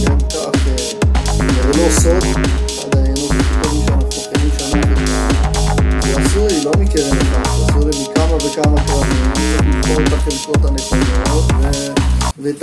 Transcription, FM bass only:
1.39 1.72 G#1 medium
1.73 1.95 B1 loud
1.97 2.19 G#1 loud
2.21 2.32 G#1 loud
2.34 2.56 G#1 medium
3.29 3.62 G#1 medium
4.72 4.94 A#1 medium
4.96 5.41 G#1 loud
5.78 6.00 G#1 loud
6.02 6.13 G#1 loud
6.15 6.37 G#1 loud
7.10 7.43 G#1 medium
9.01 9.33 G#1 medium
9.35 9.57 B1 loud
9.59 9.81 G#1 loud
9.83 9.94 G#1 loud
9.96 10.18 G#1 medium
10.91 11.24 G#1 loud

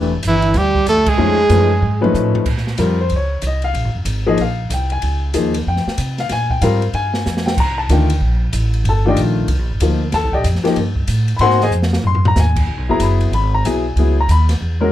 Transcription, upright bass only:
0.00 0.22 E1 medium
0.23 0.53 G1 medium
0.54 0.85 D2 medium
0.87 0.97 E2 medium
0.97 1.08 D2 medium
1.08 1.17 B1 medium
1.18 1.49 F2 medium
1.49 1.81 F#2 medium
1.82 2.13 G#2 medium
2.14 2.45 A2 medium
2.46 2.77 A#2 medium
2.78 3.09 F2 medium
3.10 3.41 C#2 medium
3.42 3.73 C2 medium
3.74 3.84 A#1 medium
3.84 3.94 G#1 medium
3.95 4.04 F1 medium
4.05 4.37 G#1 medium
4.38 4.69 A#1 medium
4.70 5.01 C2 medium
5.03 5.33 C#2 medium
5.34 5.65 D#2 medium
5.67 5.85 F2 medium
5.86 muted upright bass stroke soft
5.98 6.29 C3 medium
6.30 6.61 A#2 medium
6.61 6.93 G#2 medium
6.93 7.25 G2 medium
7.26 7.56 F2 medium
7.57 7.88 C2 medium
7.89 8.20 D2 medium
8.20 8.52 A#1 medium
8.53 8.83 A1 medium
8.84 9.15 G1 medium
9.16 9.47 A#1 medium
9.47 9.59 C2 medium
9.59 9.70 A#1 medium
9.70 9.80 G1 medium
9.80 10.12 D2 medium
10.13 10.23 D#2 medium
10.23 10.33 C2 medium
10.34 10.43 A#1 medium
10.44 10.63 F2 medium
10.64 muted upright bass stroke soft
10.76 11.07 G2 medium
11.08 11.38 A2 medium
11.39 11.69 G#2 medium
11.70 12.02 F2 medium
12.03 12.35 F#2 medium
12.36 12.66 D#2 medium
12.67 12.77 C#2 medium
12.77 12.88 B1 soft
12.89 12.99 G#1 medium
12.99 13.31 F#1 medium
13.31 13.63 G#1 medium
13.63 13.95 B1 medium
13.96 14.27 C#2 medium
14.28 14.59 D#2 medium
14.61 14.92 E2 medium

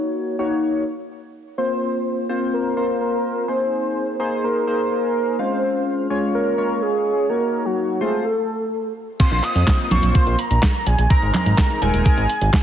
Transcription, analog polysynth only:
0.00 0.36 A#3 medium
0.00 0.36 D#4 medium
0.00 0.36 F#4 medium
0.00 0.36 C#5 medium
0.39 0.84 A#3 loud
0.39 0.84 D#4 medium
0.39 0.84 F#4 medium
0.39 0.84 C#5 loud
1.58 2.27 A#3 medium
1.58 2.27 C4 medium
1.58 2.27 F4 medium
1.58 2.27 C5 medium
2.29 2.74 A#3 loud
2.29 2.74 C4 medium
2.29 2.74 F4 medium
2.29 2.74 C5 loud
2.77 3.46 A#3 loud
2.77 3.46 C4 medium
2.77 3.46 F4 medium
2.77 3.46 C5 loud
3.48 4.17 A#3 medium
3.48 4.17 D#4 medium
3.48 4.17 G#4 medium
3.48 4.17 C5 medium
4.20 4.65 A#3 loud
4.20 4.65 D#4 medium
4.20 4.65 G#4 medium
4.20 4.65 C5 loud
4.67 5.36 A#3 medium
4.67 5.36 D#4 medium
4.67 5.36 G#4 medium
4.67 5.36 C5 loud
5.39 6.08 G#3 medium
5.39 6.08 C#4 medium
5.39 6.08 F4 medium
5.39 6.08 F5 medium
6.10 6.55 G#3 loud
6.10 6.55 C#4 medium
6.10 6.55 F4 loud
6.10 6.55 C#5 loud
6.58 7.27 G#3 loud
6.58 7.27 C#4 medium
6.58 7.27 F4 medium
6.58 7.27 C#5 loud
7.29 7.98 A#3 medium
7.29 7.98 D#4 medium
7.29 7.98 F#4 medium
7.29 7.98 C#5 medium
8.01 8.25 A3 loud
8.01 8.25 C4 medium
8.01 8.25 F4 medium
8.01 8.25 C5 loud
9.20 9.88 A#3 medium
9.20 9.88 C4 medium
9.20 9.88 F4 medium
9.20 9.88 C5 medium
9.91 10.36 A#3 loud
9.91 10.36 C4 medium
9.91 10.36 F4 loud
9.91 10.36 C5 loud
11.10 11.79 G#3 medium
11.10 11.79 C4 medium
11.10 11.79 D#4 medium
11.10 11.79 A#4 medium
11.82 12.27 G#3 loud
11.82 12.27 C4 medium
11.82 12.27 D#4 medium
11.82 12.27 A#4 loud

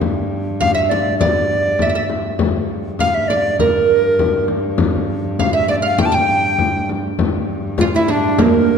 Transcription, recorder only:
0.61 0.74 F5 loud
0.74 0.80 E5 medium
0.88 1.17 D5 medium
1.19 2.05 D5 medium
3.00 3.16 F5 loud
3.14 3.30 E5 medium
3.28 3.59 D5 medium
3.61 4.46 A#4 medium
5.39 5.53 F5 medium
5.55 5.69 E5 medium
5.70 5.76 D5 medium
5.86 5.99 F5 medium
6.02 6.07 G5 medium
6.02 6.16 A5 medium
6.14 6.90 G5 loud
7.78 7.84 F4 loud
7.95 8.12 E4 medium
8.10 8.44 D4 medium
8.42 8.77 A#4 medium

